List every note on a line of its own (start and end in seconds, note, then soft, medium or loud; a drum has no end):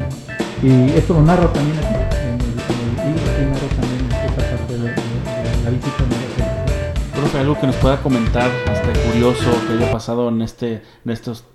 0.10 muted clean electric guitar stroke soft
0.10 closed hi-hat medium
0.29 0.40 G4 soft
0.29 0.40 A4 medium
0.29 0.41 E5 medium
0.29 muted fingered electric bass stroke soft
0.39 muted fingered electric bass stroke soft
0.39 muted clean electric guitar stroke soft
0.39 snare medium
0.39 closed hi-hat medium
0.57 0.66 B1 medium
0.57 muted clean electric guitar stroke soft
0.68 0.86 G4 medium
0.68 0.85 A4 medium
0.68 0.85 E5 medium
0.68 snare soft
0.68 closed hi-hat medium
0.86 0.98 A1 medium
0.86 0.97 G4 soft
0.86 0.97 A4 medium
0.86 0.97 D5 soft
0.86 snare soft
0.96 1.20 G1 medium
0.96 muted clean electric guitar stroke soft
0.96 kick medium
0.96 closed hi-hat medium
1.26 1.44 G4 medium
1.26 1.44 A4 soft
1.26 1.43 D5 medium
1.26 snare soft
1.26 closed hi-hat medium
1.42 1.52 G1 medium
1.42 muted clean electric guitar stroke soft
1.42 kick medium
1.54 muted clean electric guitar stroke soft
1.54 snare medium
1.54 closed hi-hat loud
1.72 muted clean electric guitar stroke soft
1.72 snare soft
1.82 1.97 B1 medium
1.82 2.00 G4 medium
1.82 1.99 A4 medium
1.82 1.98 E5 medium
1.82 kick medium
1.82 closed hi-hat medium
1.99 2.11 F#1 medium
1.99 2.10 G4 soft
1.99 2.11 A4 medium
1.99 2.12 E5 medium
2.11 2.35 E1 loud
2.11 2.33 G4 medium
2.11 2.33 A4 medium
2.11 2.34 D5 medium
2.11 kick loud
2.11 closed hi-hat loud
2.40 muted clean electric guitar stroke soft
2.40 kick medium
2.40 closed hi-hat medium
2.57 2.67 G4 soft
2.57 2.68 A4 medium
2.57 2.69 E5 medium
2.57 muted fingered electric bass stroke soft
2.57 snare soft
2.57 closed hi-hat medium
2.68 muted clean electric guitar stroke soft
2.68 muted fingered electric bass stroke soft
2.68 snare medium
2.68 closed hi-hat medium
2.86 2.96 G1 medium
2.86 muted clean electric guitar stroke soft
2.97 3.15 G4 medium
2.97 3.14 A4 medium
2.97 3.14 E5 medium
2.97 closed hi-hat medium
3.15 3.24 A1 medium
3.15 3.25 G4 soft
3.15 3.25 A4 soft
3.15 3.26 D5 medium
3.15 snare soft
3.26 3.49 B1 medium
3.26 3.52 G4 medium
3.26 3.52 A4 medium
3.26 3.53 D5 medium
3.26 kick medium
3.26 closed hi-hat medium
3.53 muted clean electric guitar stroke soft
3.53 snare soft
3.53 closed hi-hat medium
3.71 3.81 G1 medium
3.71 muted clean electric guitar stroke medium
3.71 kick medium
3.82 snare medium
3.82 closed hi-hat loud
3.99 muted clean electric guitar stroke soft
3.99 kick medium
4.10 4.28 E1 medium
4.10 4.33 G4 medium
4.10 4.28 A4 medium
4.10 4.28 E5 loud
4.10 kick medium
4.10 snare soft
4.10 closed hi-hat medium
4.28 4.38 F#1 medium
4.28 muted clean electric guitar stroke soft
4.28 kick medium
4.39 4.63 E1 loud
4.39 4.61 G4 medium
4.39 4.62 A4 medium
4.39 4.62 D5 medium
4.39 kick loud
4.39 closed hi-hat medium
4.57 closed hi-hat medium
4.69 muted clean electric guitar stroke soft
4.69 closed hi-hat medium
4.85 4.96 G4 soft
4.85 4.97 A4 medium
4.85 4.98 E5 medium
4.85 muted fingered electric bass stroke soft
4.97 muted fingered electric bass stroke soft
4.97 muted clean electric guitar stroke soft
4.97 snare loud
4.97 closed hi-hat medium
5.13 5.23 B1 medium
5.13 muted clean electric guitar stroke soft
5.25 5.43 G4 medium
5.25 5.42 A4 medium
5.25 5.42 E5 medium
5.25 snare soft
5.25 closed hi-hat medium
5.42 5.51 A1 medium
5.42 5.52 G4 soft
5.42 5.53 A4 soft
5.42 5.54 D5 medium
5.42 snare soft
5.53 5.78 G1 medium
5.53 muted clean electric guitar stroke soft
5.53 kick medium
5.53 closed hi-hat medium
5.81 6.00 G4 soft
5.81 5.99 A4 medium
5.81 5.98 D5 medium
5.81 snare soft
5.81 closed hi-hat medium
5.99 6.09 G1 medium
5.99 muted clean electric guitar stroke soft
5.99 kick medium
6.10 muted clean electric guitar stroke soft
6.10 snare medium
6.10 closed hi-hat loud
6.27 muted clean electric guitar stroke soft
6.27 snare soft
6.39 6.53 B1 medium
6.39 6.57 G4 medium
6.39 6.56 A4 medium
6.39 6.55 E5 medium
6.39 kick medium
6.39 closed hi-hat medium
6.56 6.66 F#1 medium
6.56 6.66 G4 soft
6.56 6.67 A4 medium
6.56 6.68 E5 medium
6.67 6.91 E1 medium
6.67 6.89 G4 medium
6.67 6.90 A4 medium
6.67 6.90 D5 medium
6.67 kick loud
6.67 closed hi-hat medium
6.96 muted clean electric guitar stroke soft
6.96 kick medium
6.96 closed hi-hat medium
7.13 7.23 G4 medium
7.13 7.24 A4 medium
7.13 7.25 E5 medium
7.13 muted fingered electric bass stroke soft
7.13 snare soft
7.13 closed hi-hat soft
7.24 muted clean electric guitar stroke soft
7.24 muted fingered electric bass stroke soft
7.24 snare loud
7.24 closed hi-hat loud
7.41 7.51 G1 medium
7.41 muted clean electric guitar stroke soft
7.53 7.71 G4 medium
7.53 7.70 A4 medium
7.53 7.70 E5 medium
7.53 open hi-hat soft
7.70 7.81 A1 medium
7.70 7.80 G4 soft
7.70 7.81 A4 medium
7.70 7.82 D5 medium
7.70 snare soft
7.80 8.05 B1 medium
7.80 kick medium
7.80 closed hi-hat medium
8.10 8.28 G4 medium
8.10 8.28 A4 medium
8.10 8.27 D5 medium
8.10 snare soft
8.10 closed hi-hat medium
8.27 8.36 G1 medium
8.27 muted clean electric guitar stroke soft
8.27 kick medium
8.38 8.97 B4 loud
8.38 snare soft
8.56 muted clean electric guitar stroke soft
8.65 8.80 E1 medium
8.65 8.88 G4 medium
8.65 8.84 A4 medium
8.65 8.83 E5 medium
8.65 mid tom medium
8.82 8.92 F#1 medium
8.82 muted clean electric guitar stroke soft
8.82 floor tom medium
8.94 9.19 E1 loud
8.94 9.16 G4 medium
8.94 9.17 A4 loud
8.94 9.41 A4 loud
8.94 9.17 D5 medium
8.94 kick loud
8.94 crash loud
8.94 shaker medium
9.11 closed hi-hat medium
9.11 shaker soft
9.22 muted clean electric guitar stroke soft
9.22 closed hi-hat medium
9.22 shaker medium
9.39 9.49 G1 medium
9.39 9.82 E4 loud
9.39 9.49 G4 medium
9.39 9.50 A4 medium
9.39 9.51 E5 medium
9.39 snare soft
9.39 closed hi-hat medium
9.39 shaker medium
9.52 snare loud
9.52 closed hi-hat loud
9.52 shaker medium
9.68 muted fingered electric bass stroke soft
9.68 muted clean electric guitar stroke medium
9.68 shaker medium
9.79 9.93 G1 loud
9.79 9.93 G4 medium
9.79 9.93 G4 loud
9.79 9.93 A4 medium
9.79 9.93 E5 medium
9.79 snare soft
9.79 closed hi-hat medium
9.79 shaker soft